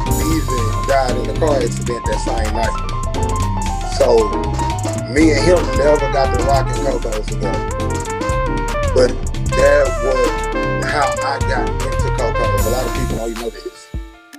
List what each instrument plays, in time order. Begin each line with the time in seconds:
Already playing: grand piano A#5
0.06 upright bass A#1, grand piano A#3 C4 D4 G4, kick, hi-hat pedal, ride
0.21 grand piano D6, ride
0.31 upright bass F1, kick, ride
0.48 grand piano C6
0.57 upright bass G1, grand piano D6, kick, hi-hat pedal, ride
0.73 grand piano C6, ride
0.83 upright bass F1, kick, ride
1.08 upright bass A1, grand piano A3 C4 D#4 G4, kick, hi-hat pedal, ride
1.24 ride
1.35 upright bass A#1, kick, ride
1.50 grand piano A3 C4 D4 F4, snare, ride
1.61 upright bass C2, kick, hi-hat pedal, ride
1.76 ride
1.86 upright bass F2, grand piano C6, kick, ride
2.04 grand piano A#5
2.12 upright bass E2, kick, hi-hat pedal, ride
2.16 grand piano A5
2.26 grand piano G5, snare, ride
2.37 upright bass D2, grand piano F#5, kick, ride
2.55 grand piano A5
2.63 upright bass F#2, kick, hi-hat pedal, ride
2.68 grand piano C6
2.75 grand piano E6, ride
2.84 grand piano D6
2.89 upright bass A#2, kick, ride
2.93 grand piano C6
3.04 grand piano E5, kick
3.14 upright bass F#2, grand piano A#3 C4 F#4 A4 A5, kick, hi-hat pedal, ride
3.29 grand piano C6, ride
3.40 upright bass G2, grand piano A#5, kick, ride
3.57 grand piano A5
3.66 upright bass E2, grand piano G5, kick, hi-hat pedal, ride
3.81 grand piano F#5, ride
3.92 upright bass F2, kick, ride
3.97 grand piano F5
4.09 grand piano A5
4.17 upright bass D2, grand piano C6, kick, hi-hat pedal, ride
4.31 grand piano A#3 D#4 E4 G#4 A#5, ride
4.43 upright bass C2, grand piano G#5, kick, ride
4.53 snare
4.59 grand piano A#5, snare
4.69 upright bass G#1, grand piano F#5, kick, hi-hat pedal, ride
4.85 grand piano E5, snare, ride
4.95 upright bass A#1, high tom
5.21 upright bass G#1, grand piano A#3 D#4 E4 G#4, hi-hat pedal, high tom
5.36 trumpet A4, snare
5.47 upright bass F2, grand piano A3 C4 E4 G4, kick, crash
5.55 trumpet A#4
5.62 snare
5.67 trumpet C5
5.73 upright bass E2, grand piano A3 C4 E4 G4, kick, hi-hat pedal, ride
5.84 trumpet A#4
5.88 ride
5.98 upright bass C2, trumpet A4, kick, ride
6.14 trumpet G4
6.24 upright bass E2, kick, hi-hat pedal, ride
6.39 trumpet F4, snare, ride
6.49 upright bass B2
6.66 trumpet A4
6.76 upright bass A2, grand piano A3 C#4 D4 F4, kick, hi-hat pedal, ride
6.90 muted upright bass stroke, ride
7.02 upright bass E2, kick, ride
7.28 upright bass C2, kick, hi-hat pedal, ride
7.42 grand piano A3 C4 E4 G4, trumpet A4, ride
7.53 upright bass A1, kick, snare, ride
7.68 trumpet C5, kick
7.78 upright bass F1, grand piano A3 C4 E4 G4, kick, hi-hat pedal, ride
7.89 trumpet A#4
7.94 snare, ride
8.05 upright bass G1, trumpet A4, kick, ride
8.21 trumpet C5, snare, ride
8.31 upright bass C2, hi-hat pedal
8.46 grand piano A#3 D4 E4 G4, trumpet A#4, ride
8.56 upright bass E2, kick, ride
8.66 upright bass D2
8.73 upright bass A#1, trumpet D5
8.83 upright bass F2, kick, hi-hat pedal, ride
8.97 grand piano A#3 C#4 F4 G4, ride
9.08 upright bass D#2, kick, ride
9.18 upright bass C#2
9.23 upright bass A#1, kick
9.34 upright bass C2, kick, hi-hat pedal, ride
9.49 trumpet C5, ride
9.59 upright bass D2, kick, ride
9.80 trumpet E5
9.85 upright bass E2, kick, hi-hat pedal, ride
9.97 trumpet D5
10.11 upright bass F2, trumpet C5, kick, ride
10.26 trumpet A4, snare, ride
10.36 upright bass D2, hi-hat pedal
10.52 grand piano A#3 D4 E4 G4, trumpet C5, ride
10.63 upright bass C2, kick, ride
10.83 trumpet E5
10.89 upright bass A#1, kick, hi-hat pedal, ride
11.01 trumpet D5, ride
11.15 upright bass A1, trumpet C5, kick
11.31 trumpet A#4
11.40 upright bass G1, trumpet A#4, kick, hi-hat pedal, ride
11.55 grand piano A3 C4 E4 G4, trumpet A4, muted upright bass stroke
11.66 upright bass F1, kick, ride
11.72 trumpet A#4
11.82 trumpet C5, ride
11.92 upright bass E1, kick, hi-hat pedal, ride
12.02 trumpet A#4
12.07 ride
12.18 upright bass F1, trumpet A4, kick, ride
12.34 trumpet C5
12.43 upright bass G1, kick, hi-hat pedal, ride
12.58 trumpet F4, kick, ride
12.68 upright bass A1
12.78 snare
12.86 snare
12.94 upright bass C2, kick, hi-hat pedal, ride
13.10 grand piano A3 C4 D#4 F#4, ride